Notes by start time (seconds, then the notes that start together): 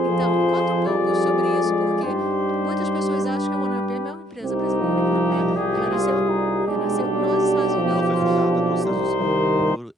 Already playing: F2 C4 F4 G#4 C5
0.09 F3
0.86 G3 F4 G#4 D5
1.64 G#3
2.03 G2 G3 D#4 G4 C5
3.24 D4 G4 B4
4.43 C2 C4 D#4 G4
4.81 F3
5.55 G3 F4 G4 G#4
5.92 F4
6.29 D#4
6.67 B1 G#3 D4 G4
7.04 G3
7.77 F3 G4
8.12 F4
8.49 D4
8.85 C2 G3 D#4 C5
9.21 D#3